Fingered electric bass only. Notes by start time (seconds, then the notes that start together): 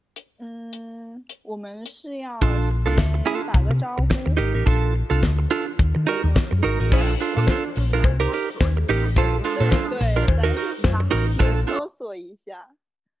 2.42 A#1
2.86 C2
2.98 D2
3.55 C2
3.69 C3
3.98 C2
4.26 D#2
4.39 G#1
4.55 A1
4.67 A#1
5.11 C2
5.23 D2
5.80 D#2
5.96 D#3
6.24 D#2
6.52 F#2
6.64 G#1
6.80 A1
6.92 A#1
7.37 A#2
7.77 A#1
8.04 C2
8.61 D#2
8.89 A1
9.17 A#1
9.60 A#2
10.01 A#1
10.29 D#2
10.85 F#2
11.13 A1
11.41 A#1